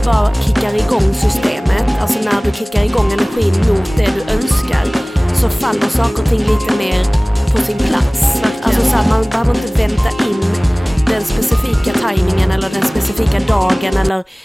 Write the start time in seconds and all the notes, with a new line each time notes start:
Already playing: G#1 G#4 C5 F5
0.03 C#3, shaker
0.13 A#5, kick, closed hi-hat, shaker
0.25 shaker
0.34 C#2 C3, closed hi-hat, open hi-hat
0.47 kick, shaker
0.56 snare, clap, closed hi-hat, shaker
0.69 closed hi-hat, shaker
0.78 G#1 F3, closed hi-hat, open hi-hat
0.90 snare, shaker
0.99 C#2 C#3, kick, closed hi-hat, shaker
1.12 C#3, snare, shaker
1.22 C#2 C3 G#5, kick, closed hi-hat, open hi-hat
1.34 G#3 C#4 F4 A#4, snare, shaker
1.44 C#4 F4 C5, snare, clap, closed hi-hat, shaker
1.56 shaker
1.66 G#1, kick, closed hi-hat, open hi-hat
1.78 C#3, shaker
1.88 G#5, snare, closed hi-hat, shaker
1.99 F2 G#5, shaker
2.09 C#4, snare, closed hi-hat, open hi-hat
2.22 G#3, snare, shaker
2.31 snare, clap, closed hi-hat, shaker
2.43 C#2, snare, shaker
2.54 G3, closed hi-hat, open hi-hat
2.66 shaker
2.75 F1 F3 D#4 F4, kick, closed hi-hat, shaker
2.88 F3, snare, shaker
2.97 F1 D#3 C6, kick, closed hi-hat, open hi-hat
3.09 C4 D#4 F4 G#4, closed hi-hat, shaker
3.19 D#4 F4 G#4, snare, clap, closed hi-hat, shaker
3.32 snare, shaker
3.41 F2, closed hi-hat, open hi-hat
3.53 F3, shaker
3.62 kick, closed hi-hat, shaker
3.75 shaker
3.85 F1 D#3, closed hi-hat, open hi-hat
3.97 kick, shaker
4.07 snare, clap, closed hi-hat, shaker
4.19 closed hi-hat, shaker
4.29 D#1 G#3, closed hi-hat, open hi-hat
4.41 snare, shaker
4.51 F1 F3 D#6, kick, closed hi-hat, shaker
4.63 F3, snare, shaker
4.72 F1 D#3 F6, kick, closed hi-hat, open hi-hat
4.85 C4 D#4 F4 G4, snare, shaker
4.95 D#4 F4 G#4, snare, clap, closed hi-hat, shaker
5.07 shaker
5.16 F2, kick, closed hi-hat, open hi-hat
5.29 F3, shaker
5.38 kick, closed hi-hat, shaker
5.51 G#1, shaker
5.60 D#3 D#4 F4 G#4, snare, closed hi-hat, open hi-hat
5.73 snare, shaker
5.82 snare, clap, closed hi-hat, shaker
5.94 C2, snare, shaker
6.04 G#3 D#4 F4 G#4, closed hi-hat, open hi-hat
6.16 C2, shaker
6.26 C#2 C#3 C5 F5, kick, closed hi-hat, shaker
6.38 C#3, snare, shaker
6.47 C#2 C3 C6, kick, closed hi-hat, open hi-hat
6.60 G#3 C#4 F4 C5, closed hi-hat, shaker
6.70 C#4 F4 C5, snare, clap, closed hi-hat, shaker
6.82 snare, shaker
6.91 G#1, closed hi-hat, open hi-hat
7.04 C#3, shaker
7.13 A#5, kick, closed hi-hat, shaker
7.26 shaker
7.35 C#2 C3, closed hi-hat, open hi-hat
7.47 kick, shaker
7.57 snare, clap, closed hi-hat, shaker
7.69 closed hi-hat, shaker
7.79 G#1 F3, snare, closed hi-hat, open hi-hat
7.85 snare, closed hi-hat
7.91 snare, closed hi-hat, shaker
7.96 snare, closed hi-hat
8.01 C#2 C#3, kick, closed hi-hat, shaker
8.13 C#3, snare, shaker
8.22 C#2 C3 G#5, kick, closed hi-hat, open hi-hat
8.35 G#3 C#4 F4 A#4, snare, shaker
8.45 C#4 F4 C5, snare, clap, closed hi-hat, shaker
8.57 shaker
8.66 G#1, snare, closed hi-hat, open hi-hat
8.73 snare, closed hi-hat
8.78 C#3, snare, closed hi-hat, shaker
8.84 snare, closed hi-hat
8.88 G#5, snare, closed hi-hat, shaker
8.95 snare, closed hi-hat
9.01 F2 G#5, closed hi-hat, shaker
9.05 snare, closed hi-hat
9.11 C3 C#4 F4 C5, kick, closed hi-hat, open hi-hat
9.23 shaker
9.32 clap, closed hi-hat, shaker
9.44 C#2, kick, shaker
9.54 F3 C#4 F4 C5, snare, closed hi-hat, open hi-hat
9.66 closed hi-hat, shaker
9.75 F1 F3 D#4 F4 G#4, kick, closed hi-hat, shaker
9.88 F3, snare, shaker
9.98 F1 D#3 C6, kick, closed hi-hat, open hi-hat
10.10 C4 D#4 F4 G#4, closed hi-hat, shaker
10.20 D#4 F4 G#4, snare, clap, closed hi-hat, shaker
10.32 snare, shaker
10.42 F2, closed hi-hat, open hi-hat
10.54 F3, shaker
10.64 kick, closed hi-hat, shaker
10.76 shaker
10.86 F1 D#3, closed hi-hat, open hi-hat
10.97 kick, shaker
11.07 snare, clap, closed hi-hat, shaker
11.20 closed hi-hat, shaker
11.30 D#1 G#3, closed hi-hat, open hi-hat
11.41 snare, shaker
11.51 F1 F3 D#6, kick, closed hi-hat, shaker
11.64 F3, snare, shaker
11.73 F1 D#3 F6, kick, closed hi-hat, open hi-hat
11.86 C4 D#4 F4 G4, snare, shaker
11.95 D#4 F4 G#4, snare, clap, closed hi-hat, shaker
12.08 shaker
12.17 F2, kick, closed hi-hat, open hi-hat
12.29 F3, shaker
12.39 kick, closed hi-hat, shaker
12.51 G#1, shaker
12.61 D#3 D#4 F4 G#4, snare, closed hi-hat, open hi-hat
12.73 snare, shaker
12.83 snare, clap, closed hi-hat, shaker
12.95 C2, snare, shaker
13.05 G#3 D#4 F4 G#4, closed hi-hat, open hi-hat
13.17 C2, shaker
13.26 C#2 C#3 C5 F5, kick, closed hi-hat, shaker
13.38 C#3, snare, shaker
13.48 C#2 C3 C6, kick, closed hi-hat, open hi-hat
13.60 G#3 C#4 F4 C5, closed hi-hat, shaker
13.70 C#4 F4 C5, snare, clap, closed hi-hat, shaker
13.82 snare, shaker
13.92 G#1, closed hi-hat, open hi-hat
14.05 C#3, shaker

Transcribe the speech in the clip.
bara kickar igång systemet, alltså när du kickar igång energin mot det du önskar, så faller saker och ting lite mer på sin plats. Verkligen. Alltså så här, man behöver inte vänta in den specifika tajmingen eller den specifika dagen eller